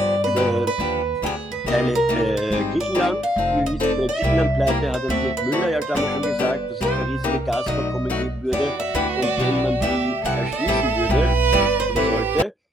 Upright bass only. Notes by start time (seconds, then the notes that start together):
Already playing: G2
0.78 D#2
1.22 D2
1.64 C2
2.50 G#1
3.36 F1
4.22 C2
5.08 D2
5.95 G1
6.81 C2
7.66 B1
8.52 E2
8.94 D2
9.37 B1
9.81 D2
10.24 C2
10.51 muted upright bass stroke
10.66 A1
11.09 B1
11.52 G1
11.95 A1
12.38 B1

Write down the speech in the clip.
über Teile äh, Griechenland. Wie wir wissen, bei der Griechenland-Pleite hat ein Dirk Müller ja damals schon gesagt, dass es da riesige Gasvorkommen geben würde. Und wenn man die erschließen würde oder sollte,